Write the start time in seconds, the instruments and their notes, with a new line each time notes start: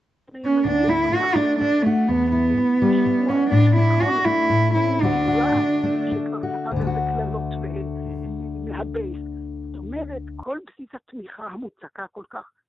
0.44 cello C#4
0.65 steel-string acoustic guitar D2, cello D4
0.88 steel-string acoustic guitar A3, cello E4
1.12 cello F#4, muted steel-string acoustic guitar stroke
1.35 steel-string acoustic guitar A3, cello D4
1.59 cello D4, muted steel-string acoustic guitar stroke
1.82 cello A3, steel-string acoustic guitar F#4
2.08 steel-string acoustic guitar E2, cello B3
2.31 cello B3, steel-string acoustic guitar E4
2.57 muted steel-string acoustic guitar stroke
2.82 steel-string acoustic guitar G3
3.06 muted steel-string acoustic guitar stroke
3.29 steel-string acoustic guitar B3, cello C#4
3.50 steel-string acoustic guitar A2, cello D4
3.76 steel-string acoustic guitar D4, cello E4
4.02 cello F#4, muted steel-string acoustic guitar stroke
4.25 steel-string acoustic guitar A3, cello E4
4.50 steel-string acoustic guitar A2
4.74 steel-string acoustic guitar C#4, cello E4
5.02 steel-string acoustic guitar D2 D3 A3 F#4, cello D4
5.28 steel-string acoustic guitar F#4
5.55 muted steel-string acoustic guitar stroke
5.83 steel-string acoustic guitar A3
6.11 muted steel-string acoustic guitar stroke
6.43 steel-string acoustic guitar F#4
6.71 steel-string acoustic guitar D2
6.76 steel-string acoustic guitar D3
6.81 steel-string acoustic guitar A3
6.87 steel-string acoustic guitar F#4